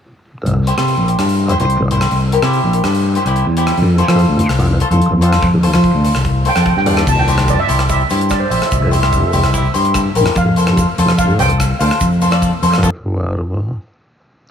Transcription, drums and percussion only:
0.46 closed hi-hat
0.67 closed hi-hat
0.78 cross-stick, closed hi-hat
0.88 closed hi-hat
1.08 closed hi-hat
1.19 cross-stick, closed hi-hat
1.29 closed hi-hat
1.49 closed hi-hat
1.60 closed hi-hat
1.70 closed hi-hat
1.91 closed hi-hat
2.01 cross-stick, closed hi-hat
2.11 closed hi-hat
2.32 closed hi-hat
2.42 cross-stick, closed hi-hat
2.53 closed hi-hat
2.73 closed hi-hat
2.84 cross-stick, closed hi-hat
2.95 closed hi-hat
3.15 closed hi-hat
3.26 closed hi-hat
3.36 closed hi-hat
3.57 closed hi-hat
3.67 cross-stick, closed hi-hat
3.77 closed hi-hat
3.98 closed hi-hat
4.08 cross-stick, closed hi-hat
4.19 closed hi-hat
4.39 closed hi-hat
4.49 cross-stick, closed hi-hat
4.59 closed hi-hat
4.80 closed hi-hat
4.91 closed hi-hat
5.02 closed hi-hat
5.22 closed hi-hat
5.33 cross-stick, closed hi-hat
5.43 kick, closed hi-hat
5.63 closed hi-hat
5.74 cross-stick, closed hi-hat
5.84 kick, closed hi-hat
6.05 closed hi-hat
6.15 cross-stick, closed hi-hat
6.25 kick, closed hi-hat
6.45 closed hi-hat
6.56 cross-stick, closed hi-hat
6.66 kick, closed hi-hat
6.86 closed hi-hat
6.97 cross-stick, closed hi-hat
7.07 kick, crash, shaker
7.28 closed hi-hat, shaker
7.38 cross-stick, closed hi-hat
7.48 kick, closed hi-hat, shaker
7.69 closed hi-hat, shaker
7.79 cross-stick, closed hi-hat, shaker
7.89 kick, closed hi-hat, shaker
8.00 shaker
8.10 closed hi-hat, shaker
8.21 closed hi-hat
8.30 kick, cross-stick, closed hi-hat, shaker
8.51 closed hi-hat, shaker
8.62 cross-stick, closed hi-hat, shaker
8.72 kick, closed hi-hat, shaker
8.93 closed hi-hat, shaker
9.03 cross-stick, closed hi-hat
9.12 kick, closed hi-hat, shaker
9.33 closed hi-hat, shaker
9.44 cross-stick, closed hi-hat, shaker
9.54 kick, closed hi-hat, shaker
9.75 closed hi-hat, shaker
9.85 closed hi-hat
9.94 kick, cross-stick, closed hi-hat, shaker
10.15 closed hi-hat, shaker
10.26 cross-stick, closed hi-hat, shaker
10.35 kick, closed hi-hat, shaker
10.56 closed hi-hat, shaker
10.67 cross-stick, closed hi-hat
10.77 kick, closed hi-hat, shaker
10.98 closed hi-hat, shaker
11.09 cross-stick, closed hi-hat, shaker
11.19 kick, closed hi-hat, shaker
11.30 shaker
11.39 closed hi-hat, shaker
11.50 closed hi-hat
11.60 kick, cross-stick, closed hi-hat, shaker
11.80 closed hi-hat, shaker
11.91 cross-stick, closed hi-hat, shaker
12.00 kick, closed hi-hat, shaker
12.12 shaker
12.21 closed hi-hat, shaker
12.32 cross-stick, closed hi-hat, shaker
12.42 kick, closed hi-hat, shaker
12.63 closed hi-hat, shaker
12.73 cross-stick, closed hi-hat, shaker
12.83 kick, closed hi-hat, shaker

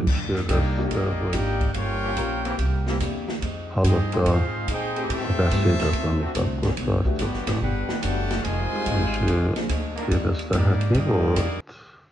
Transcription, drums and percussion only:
0.07 kick, crash
0.35 snare
0.49 kick, hi-hat pedal, ride
0.91 kick, ride
1.33 kick, hi-hat pedal, ride
1.61 kick, ride
1.74 kick, ride
2.17 kick, hi-hat pedal, ride
2.45 ride
2.59 kick, ride
2.87 snare
3.00 kick, hi-hat pedal, ride
3.28 snare
3.42 kick, ride
3.84 kick, hi-hat pedal, ride
4.12 ride
4.26 kick, ride
4.68 kick, hi-hat pedal, ride
4.96 ride
5.10 kick, ride
5.51 kick, hi-hat pedal, ride
5.80 snare, ride
5.93 kick, ride
6.35 kick, hi-hat pedal, ride
6.63 snare, ride
6.77 kick, ride
7.05 kick
7.19 kick, hi-hat pedal, ride
7.33 snare
7.47 snare, ride
7.61 kick
7.89 snare
8.03 kick, hi-hat pedal, ride
8.31 snare, ride
8.44 kick, ride
8.86 kick, hi-hat pedal, ride
9.14 ride
9.28 kick, ride
9.56 snare, ride
9.69 kick, hi-hat pedal, ride
9.97 ride
10.11 kick, ride
10.39 ride
10.53 kick, hi-hat pedal, ride
10.81 ride
10.94 kick, ride
11.36 kick, hi-hat pedal, ride

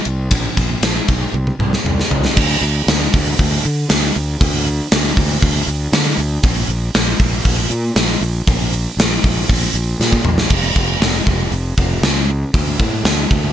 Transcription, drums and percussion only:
0.05 ride
0.31 kick, ride
0.57 kick, ride
0.83 snare, ride
1.08 kick, ride
1.34 high tom
1.47 high tom
1.60 mid tom
1.73 snare
1.86 mid tom
2.00 snare
2.11 floor tom
2.25 snare
2.37 kick, crash
2.63 open hi-hat
2.88 snare, open hi-hat
3.14 kick, open hi-hat
3.39 kick, open hi-hat
3.65 open hi-hat
3.89 snare, open hi-hat
4.15 open hi-hat
4.41 kick, open hi-hat
4.66 open hi-hat
4.92 snare, open hi-hat
5.17 kick, open hi-hat
5.42 kick, open hi-hat
5.68 open hi-hat
5.93 snare, open hi-hat
6.18 open hi-hat
6.43 kick, open hi-hat
6.69 open hi-hat
6.94 snare, open hi-hat
7.19 kick, open hi-hat
7.45 kick, open hi-hat
7.70 open hi-hat
7.96 snare, open hi-hat
8.22 open hi-hat
8.47 kick, open hi-hat
8.73 open hi-hat
8.99 snare, open hi-hat
9.24 kick, open hi-hat
9.49 kick, open hi-hat
9.75 open hi-hat
10.01 snare
10.12 kick
10.25 mid tom
10.38 snare
10.50 kick, crash
10.76 kick
11.01 snare, open hi-hat
11.27 kick
11.52 open hi-hat
11.78 kick
12.03 snare, open hi-hat
12.54 kick, open hi-hat
12.80 kick
13.05 snare, open hi-hat
13.31 kick

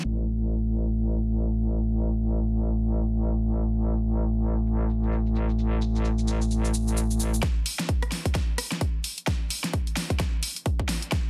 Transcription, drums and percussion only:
0.05 shaker
0.28 shaker
0.42 shaker
0.51 shaker
0.65 shaker
0.74 shaker
0.88 shaker
0.97 shaker
1.11 shaker
1.20 shaker
1.34 shaker
1.43 shaker
1.57 shaker
1.66 shaker
1.80 shaker
1.90 shaker
2.13 shaker
2.26 shaker
2.36 shaker
2.49 shaker
2.59 shaker
2.72 shaker
2.82 shaker
2.96 shaker
3.05 shaker
3.19 shaker
3.28 shaker
3.42 shaker
3.51 shaker
3.65 shaker
3.74 shaker
3.97 shaker
4.11 shaker
4.20 shaker
4.34 shaker
4.43 shaker
4.57 shaker
4.66 shaker
4.80 shaker
4.90 shaker
5.03 shaker
5.13 shaker
5.26 shaker
5.36 shaker
5.49 shaker
5.59 shaker
5.82 shaker
5.96 shaker
6.05 shaker
6.19 shaker
6.28 shaker
6.42 shaker
6.51 shaker
6.65 shaker
6.74 shaker
6.88 shaker
6.97 shaker
7.11 shaker
7.20 shaker
7.34 shaker
7.43 kick, snare, closed hi-hat
7.66 open hi-hat
7.79 snare, closed hi-hat
7.89 kick, closed hi-hat
8.02 cross-stick, closed hi-hat
8.12 snare, open hi-hat
8.26 kick, closed hi-hat
8.35 kick, snare, closed hi-hat
8.58 cross-stick, open hi-hat
8.72 snare, closed hi-hat
8.81 kick, closed hi-hat
9.04 open hi-hat
9.18 closed hi-hat
9.27 kick, snare, closed hi-hat
9.50 open hi-hat
9.64 snare, closed hi-hat
9.73 kick, closed hi-hat
9.87 closed hi-hat
9.97 snare, open hi-hat
10.10 kick, closed hi-hat
10.20 kick, snare, closed hi-hat
10.43 open hi-hat
10.56 closed hi-hat
10.66 kick, closed hi-hat
10.79 kick
10.89 snare, open hi-hat
11.02 closed hi-hat
11.12 kick, snare, closed hi-hat

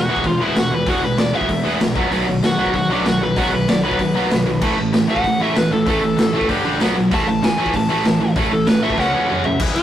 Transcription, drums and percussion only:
0.16 kick
0.24 kick, open hi-hat
0.55 snare, open hi-hat
0.86 kick, open hi-hat
1.17 snare, open hi-hat
1.41 kick
1.49 kick, open hi-hat
1.80 snare, open hi-hat
1.96 kick
2.11 open hi-hat
2.43 snare, open hi-hat
2.66 kick
2.74 kick, open hi-hat
3.05 snare, open hi-hat
3.36 kick, open hi-hat
3.68 snare, open hi-hat
3.91 kick
3.99 kick, open hi-hat
4.30 snare, open hi-hat
4.61 kick, crash
4.93 snare, open hi-hat
5.16 kick
5.24 kick, open hi-hat
5.55 snare, open hi-hat
5.87 kick, open hi-hat
6.18 snare, open hi-hat
6.41 kick
6.49 kick, open hi-hat
6.80 snare, open hi-hat
7.11 kick, open hi-hat
7.43 snare, open hi-hat
7.66 kick
7.74 kick, open hi-hat
8.04 snare, open hi-hat
8.36 kick, open hi-hat
8.66 snare, open hi-hat
8.90 kick
8.98 kick, snare
9.28 mid tom
9.44 floor tom
9.60 kick, crash
9.76 crash

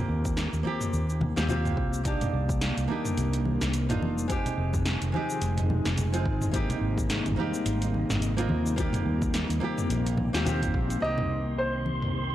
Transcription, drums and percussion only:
0.25 kick, shaker
0.37 snare, shaker
0.53 shaker
0.65 high conga
0.81 mid tom, shaker
0.93 shaker
1.10 shaker
1.21 high conga, low conga
1.37 snare, shaker
1.49 low conga, shaker
1.65 mid tom, shaker
1.77 kick
1.93 shaker
2.05 kick, closed hi-hat, shaker
2.21 closed hi-hat, mid tom, low conga, shaker
2.49 kick, shaker
2.61 snare, closed hi-hat, shaker
2.78 closed hi-hat, shaker
2.89 high conga
3.05 mid tom, shaker
3.17 closed hi-hat, shaker
3.33 closed hi-hat, shaker
3.45 high conga
3.61 snare, shaker
3.73 closed hi-hat, shaker
3.90 closed hi-hat, mid tom, shaker
4.02 high conga
4.18 shaker
4.30 kick, closed hi-hat, shaker
4.46 closed hi-hat, low conga, shaker
4.74 kick, mid tom, shaker
4.85 snare, closed hi-hat, shaker
5.02 closed hi-hat, shaker
5.14 high conga
5.30 shaker
5.42 closed hi-hat, shaker
5.58 closed hi-hat, mid tom, shaker
5.70 high conga, low conga
5.85 snare, shaker
5.98 closed hi-hat, low conga, shaker
6.14 closed hi-hat, shaker
6.26 kick
6.41 mid tom, shaker
6.54 kick, closed hi-hat, shaker
6.70 closed hi-hat, low conga, shaker
6.98 kick, shaker
7.10 snare, closed hi-hat, shaker
7.26 closed hi-hat, mid tom, shaker
7.37 high conga
7.54 shaker
7.66 closed hi-hat, shaker
7.82 closed hi-hat, shaker
7.94 high conga
8.10 snare, mid tom, shaker
8.22 closed hi-hat, shaker
8.38 closed hi-hat, shaker
8.49 high conga
8.66 shaker
8.78 kick, closed hi-hat, shaker
8.93 closed hi-hat, mid tom, low conga, shaker
9.22 kick, shaker
9.34 snare, closed hi-hat, shaker
9.50 closed hi-hat, shaker
9.61 high conga
9.78 mid tom, shaker
9.90 closed hi-hat, shaker
10.07 closed hi-hat, shaker
10.17 high conga, low conga
10.35 snare, shaker
10.46 closed hi-hat, low conga, shaker
10.62 kick, closed hi-hat, mid tom, shaker
10.74 kick
10.90 closed hi-hat, shaker
11.18 mid tom, low conga
11.86 high conga
12.02 mid tom

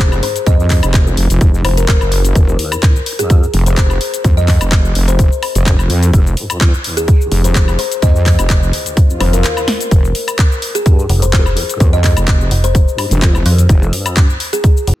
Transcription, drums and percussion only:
0.12 high woodblock, shaker
0.23 open hi-hat
0.36 closed hi-hat, shaker
0.47 kick, closed hi-hat, shaker
0.60 shaker
0.70 kick, clap, open hi-hat
0.83 closed hi-hat, high woodblock, shaker
0.94 kick, clap, closed hi-hat, shaker
1.07 shaker
1.17 open hi-hat
1.30 closed hi-hat, shaker
1.41 kick, closed hi-hat, shaker
1.54 shaker
1.65 open hi-hat, high woodblock
1.77 closed hi-hat, shaker
1.88 kick, clap, closed hi-hat, shaker
2.01 high woodblock, shaker
2.12 open hi-hat
2.25 closed hi-hat, shaker
2.35 kick, closed hi-hat, shaker
2.49 shaker
2.59 open hi-hat
2.72 closed hi-hat, high woodblock, shaker
2.83 kick, clap, closed hi-hat, shaker
2.96 shaker
3.06 open hi-hat
3.19 closed hi-hat, shaker
3.30 kick, closed hi-hat, shaker
3.43 shaker
3.54 open hi-hat
3.66 closed hi-hat, shaker
3.77 kick, clap, closed hi-hat, shaker
3.90 high woodblock, shaker
4.01 open hi-hat
4.14 closed hi-hat, shaker
4.24 kick, closed hi-hat, shaker
4.38 shaker
4.48 kick, clap, open hi-hat
4.61 closed hi-hat, high woodblock, shaker
4.72 kick, clap, closed hi-hat, shaker
4.85 shaker
4.95 open hi-hat
5.08 closed hi-hat, shaker
5.19 kick, closed hi-hat, shaker
5.32 shaker
5.43 open hi-hat, high woodblock
5.55 closed hi-hat, shaker
5.66 kick, clap, closed hi-hat, shaker
5.79 high woodblock, shaker
5.90 open hi-hat
6.03 closed hi-hat, shaker
6.13 kick, closed hi-hat, shaker
6.27 shaker
6.37 open hi-hat
6.50 closed hi-hat, high woodblock, shaker
6.61 kick, clap, closed hi-hat, shaker
6.74 shaker
6.84 open hi-hat
6.97 closed hi-hat, shaker
7.08 kick, closed hi-hat, shaker
7.21 shaker
7.32 open hi-hat
7.44 closed hi-hat, shaker
7.55 kick, clap, closed hi-hat, shaker
7.68 high woodblock, shaker
7.79 open hi-hat
7.92 closed hi-hat, shaker
8.02 kick, closed hi-hat, shaker
8.16 shaker
8.26 kick, clap, open hi-hat
8.39 closed hi-hat, high woodblock, shaker
8.50 kick, clap, closed hi-hat, shaker
8.63 shaker
8.73 open hi-hat
8.86 closed hi-hat, shaker
8.97 kick, closed hi-hat, shaker
9.10 shaker
9.21 open hi-hat, high woodblock
9.33 closed hi-hat, shaker
9.44 clap, closed hi-hat, shaker
9.57 high woodblock, shaker
9.68 snare, open hi-hat
9.81 closed hi-hat, shaker
9.91 kick, closed hi-hat, shaker
10.05 shaker
10.15 open hi-hat
10.28 closed hi-hat, high woodblock, shaker
10.39 kick, clap, closed hi-hat, shaker
10.52 shaker
10.62 open hi-hat
10.75 closed hi-hat, shaker
10.86 kick, closed hi-hat, shaker
10.99 shaker
11.09 open hi-hat
11.22 closed hi-hat, shaker
11.33 kick, clap, closed hi-hat, shaker
11.46 high woodblock, shaker
11.57 open hi-hat
11.69 closed hi-hat, shaker
11.80 kick, closed hi-hat, shaker
11.94 shaker
12.04 kick, clap, open hi-hat
12.17 closed hi-hat, high woodblock, shaker
12.28 kick, clap, closed hi-hat, shaker
12.41 shaker
12.51 open hi-hat
12.64 closed hi-hat, shaker
12.75 kick, closed hi-hat, shaker
12.88 shaker
12.98 open hi-hat, high woodblock
13.11 closed hi-hat, shaker
13.22 kick, clap, closed hi-hat, shaker
13.35 high woodblock, shaker
13.46 open hi-hat
13.58 closed hi-hat, shaker
13.69 kick, closed hi-hat, shaker
13.83 shaker
13.93 open hi-hat
14.06 closed hi-hat, high woodblock, shaker
14.17 kick, clap, closed hi-hat, shaker
14.30 shaker
14.40 open hi-hat
14.53 closed hi-hat, shaker
14.64 kick, closed hi-hat, shaker
14.77 shaker
14.87 open hi-hat

